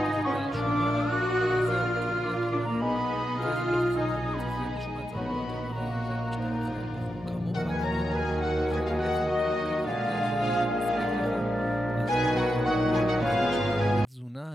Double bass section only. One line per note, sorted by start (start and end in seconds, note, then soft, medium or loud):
0.00 0.51 G#1 medium
0.54 2.78 A#1 medium
2.82 5.11 B1 medium
5.15 7.31 A#1 medium
7.54 9.80 D#2 medium
9.84 12.05 A#1 medium
12.09 12.65 B1 medium
12.65 13.22 A#1 medium
13.22 14.05 G#1 medium